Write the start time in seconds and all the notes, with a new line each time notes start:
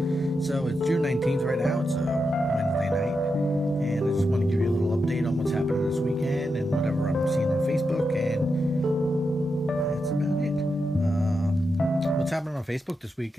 Already playing: D3 F3 C4 A4
0.81 A4
1.23 B4
1.48 C5
1.64 D3 F3 B3 D5
2.07 E5
2.33 F5
2.50 E5
2.75 D5
2.92 B4
3.34 D3 G3 D4
4.01 G4
4.18 G2 F3 B3
4.61 F4
5.03 D3 E3 B3 E4
5.45 G4
5.71 B4
6.72 D3 F3 C4 D5
7.15 C5
7.99 B4
8.41 D3 F3 B3
8.84 A4
9.69 D5
10.10 D3 G3 D4
10.94 G2 F3 B3
11.79 D3 F3 C4 E5
12.05 D5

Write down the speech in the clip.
So it's June nineteenth right now. It's a Wednesday night, and I just want to give you a little update on what's happening this weekend and whatever I'm seeing on Facebook, and that's about it. Uh, what's happening on Facebook this week?